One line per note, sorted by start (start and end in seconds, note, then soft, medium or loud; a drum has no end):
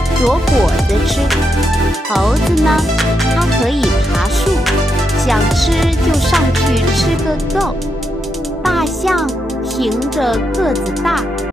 0.00 0.45 F1 loud
0.00 0.45 C4 medium
0.00 0.45 E4 medium
0.00 0.45 F4 medium
0.00 0.45 A4 medium
0.00 0.45 E5 loud
0.06 0.13 A4 medium
0.06 closed hi-hat medium
0.16 0.25 E5 medium
0.16 0.32 C6 loud
0.26 0.33 E5 loud
0.26 kick medium
0.26 closed hi-hat medium
0.37 0.44 A4 medium
0.47 1.08 E1 medium
0.47 1.08 D4 medium
0.47 1.08 E4 medium
0.47 0.57 G4 medium
0.47 1.08 G4 medium
0.47 1.08 B4 medium
0.47 1.08 E5 medium
0.47 0.63 G5 loud
0.47 kick loud
0.47 closed hi-hat medium
0.47 crash medium
0.58 0.65 G4 loud
0.68 0.73 G4 loud
0.68 closed hi-hat medium
0.79 0.86 D5 medium
0.79 0.95 G5 medium
0.79 kick loud
0.79 closed hi-hat medium
0.89 0.99 G4 medium
0.89 closed hi-hat medium
1.00 1.04 E5 medium
1.10 1.91 E1 loud
1.10 1.93 D4 medium
1.10 1.93 E4 medium
1.10 1.20 G4 medium
1.10 1.93 G4 medium
1.10 1.93 B4 medium
1.10 1.26 E5 loud
1.10 1.93 A5 loud
1.10 kick medium
1.10 open hi-hat medium
1.21 1.28 G4 loud
1.31 1.36 G4 loud
1.31 clap loud
1.31 closed hi-hat medium
1.42 1.49 D5 medium
1.42 1.52 G5 loud
1.52 1.62 G4 medium
1.52 closed hi-hat medium
1.63 1.67 E5 medium
1.63 1.84 A5 loud
1.63 closed hi-hat medium
1.73 1.83 G4 medium
1.73 closed hi-hat medium
1.84 1.91 G4 loud
1.94 1.99 G4 loud
1.94 closed hi-hat medium
2.05 2.12 C5 medium
2.05 2.26 B5 loud
2.15 2.76 A1 medium
2.15 2.76 C4 medium
2.15 2.76 E4 medium
2.15 2.25 G4 medium
2.15 2.76 G4 medium
2.15 2.76 A4 medium
2.15 2.76 E5 loud
2.15 2.76 E5 medium
2.15 kick loud
2.15 closed hi-hat medium
2.15 crash medium
2.26 2.30 E5 medium
2.36 2.46 G4 medium
2.36 closed hi-hat medium
2.47 2.54 G4 loud
2.47 kick loud
2.47 closed hi-hat medium
2.57 2.62 G4 loud
2.57 closed hi-hat medium
2.68 2.75 C5 medium
2.78 3.59 A1 loud
2.78 3.61 C4 medium
2.78 3.61 E4 medium
2.78 2.88 G4 medium
2.78 3.61 A4 medium
2.78 3.61 E5 loud
2.78 kick medium
2.78 open hi-hat loud
2.89 3.05 E5 loud
2.89 2.93 E5 medium
2.99 3.09 G4 medium
2.99 clap loud
2.99 closed hi-hat medium
3.10 3.17 G4 loud
3.20 3.24 G4 loud
3.20 3.36 G5 medium
3.20 clap medium
3.20 closed hi-hat medium
3.31 3.38 C5 medium
3.31 closed hi-hat medium
3.41 3.51 G4 medium
3.41 closed hi-hat medium
3.52 3.56 E5 medium
3.52 3.68 A5 loud
3.62 3.71 G4 medium
3.62 kick medium
3.62 closed hi-hat medium
3.73 3.80 G4 loud
3.83 4.44 G1 loud
3.83 4.44 D4 medium
3.83 4.44 F4 medium
3.83 3.87 G4 loud
3.83 4.44 G4 medium
3.83 4.44 B4 medium
3.83 3.99 D5 loud
3.83 4.44 F5 medium
3.83 kick loud
3.83 closed hi-hat medium
3.83 crash soft
3.93 4.01 D5 medium
4.04 4.14 G4 medium
4.04 closed hi-hat medium
4.15 4.31 D5 medium
4.15 4.19 F5 medium
4.15 kick loud
4.15 closed hi-hat medium
4.25 4.34 G4 medium
4.25 closed hi-hat medium
4.36 4.43 G4 loud
4.46 5.49 G1 loud
4.46 4.50 G4 loud
4.46 5.49 G4 medium
4.46 5.49 B4 medium
4.46 4.62 B4 loud
4.46 5.49 A5 loud
4.46 kick medium
4.46 open hi-hat medium
4.57 4.64 D5 medium
4.67 4.77 G4 medium
4.67 clap loud
4.67 closed hi-hat medium
4.78 4.88 D5 loud
4.78 4.82 F5 medium
4.88 4.97 G4 medium
4.88 closed hi-hat medium
4.98 5.05 G4 loud
4.98 5.20 E5 medium
4.98 closed hi-hat medium
5.09 5.13 G4 loud
5.09 closed hi-hat medium
5.19 5.26 D5 medium
5.30 5.40 G4 medium
5.30 closed hi-hat medium
5.40 5.45 F5 medium
5.40 5.62 F5 loud
5.51 6.12 F1 loud
5.51 6.11 C4 medium
5.51 6.11 E4 medium
5.51 6.11 F4 medium
5.51 6.11 A4 medium
5.51 5.60 A4 medium
5.51 6.11 E5 loud
5.51 kick loud
5.51 closed hi-hat medium
5.51 crash soft
5.61 5.68 A4 loud
5.72 5.76 A4 loud
5.72 closed hi-hat medium
5.82 5.89 E5 medium
5.82 kick loud
5.82 closed hi-hat medium
5.93 6.03 A4 medium
5.93 closed hi-hat medium
6.04 6.08 F5 medium
6.14 7.17 F1 loud
6.14 6.23 A4 medium
6.14 kick medium
6.14 open hi-hat loud
6.24 6.31 A4 loud
6.24 6.40 C5 loud
6.35 6.39 A4 loud
6.35 clap loud
6.35 closed hi-hat medium
6.45 6.52 E5 medium
6.56 6.66 A4 medium
6.56 6.72 A4 loud
6.56 clap medium
6.56 closed hi-hat medium
6.66 6.71 F5 medium
6.66 closed hi-hat medium
6.77 6.86 A4 medium
6.77 closed hi-hat medium
6.87 7.03 G4 loud
6.87 6.94 A4 loud
6.87 high tom medium
6.98 7.02 A4 loud
6.98 closed hi-hat medium
6.98 mid tom medium
7.08 7.15 E5 medium
7.08 mid tom medium
7.17 8.62 E3 medium
7.17 8.63 D4 medium
7.17 8.63 E4 medium
7.17 8.63 G4 medium
7.17 8.64 G4 medium
7.17 8.63 B4 medium
7.17 closed hi-hat medium
7.17 impact medium
7.21 8.64 E5 medium
7.40 closed hi-hat medium
7.50 closed hi-hat medium
7.61 closed hi-hat medium
7.82 closed hi-hat medium
8.03 closed hi-hat medium
8.24 closed hi-hat medium
8.34 closed hi-hat medium
8.45 closed hi-hat medium
8.64 10.31 A1 medium
8.64 10.30 A3 medium
8.64 10.31 C4 medium
8.64 10.31 E4 medium
8.64 10.31 G4 medium
8.64 10.31 A4 medium
8.64 10.32 C5 medium
8.64 10.31 E5 medium
8.64 closed hi-hat medium
8.87 closed hi-hat medium
9.08 closed hi-hat medium
9.18 closed hi-hat medium
9.29 closed hi-hat medium
9.50 closed hi-hat medium
9.71 closed hi-hat medium
9.92 closed hi-hat medium
10.02 closed hi-hat medium
10.12 closed hi-hat medium
10.31 11.51 G1 medium
10.31 11.51 G3 medium
10.31 11.51 D4 medium
10.31 11.51 F4 medium
10.31 11.51 G4 medium
10.31 11.51 B4 medium
10.31 11.51 F5 medium
10.31 closed hi-hat medium
10.55 closed hi-hat medium
10.75 closed hi-hat medium
10.86 closed hi-hat medium
10.97 closed hi-hat medium
11.17 closed hi-hat medium
11.38 closed hi-hat medium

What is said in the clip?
啄果子吃。猴子呢？它可以爬树，想吃就上去吃个够。大象凭着个子大，